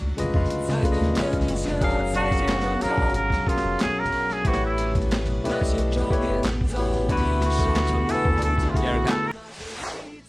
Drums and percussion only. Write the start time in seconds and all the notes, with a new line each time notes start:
0.18 closed hi-hat
0.34 kick
0.50 closed hi-hat
0.69 snare
0.83 kick, closed hi-hat
1.02 snare
1.15 snare, clap, closed hi-hat
1.33 kick, closed hi-hat
1.48 closed hi-hat
1.67 snare
1.81 kick, closed hi-hat
2.14 closed hi-hat
2.31 kick, closed hi-hat
2.48 snare, clap, closed hi-hat
2.81 closed hi-hat
2.98 kick
3.14 closed hi-hat
3.30 kick, snare
3.47 kick, closed hi-hat
3.79 snare, clap, closed hi-hat
4.12 open hi-hat
4.31 snare
4.45 kick, closed hi-hat
4.78 closed hi-hat
4.95 kick, closed hi-hat
5.11 snare, clap, closed hi-hat
5.45 closed hi-hat
5.61 kick
5.78 closed hi-hat
5.97 snare
6.10 kick, closed hi-hat
6.43 snare, clap, closed hi-hat
6.61 kick
6.76 open hi-hat
6.95 snare
7.09 kick, closed hi-hat
7.42 closed hi-hat
7.59 kick, closed hi-hat
7.75 snare, clap, closed hi-hat
8.09 closed hi-hat
8.25 kick
8.42 closed hi-hat
8.58 kick, snare
8.74 kick, closed hi-hat
9.07 snare, clap, closed hi-hat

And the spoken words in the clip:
在你面前我在劫难逃。那些照片早已烧成了灰烬。接着看，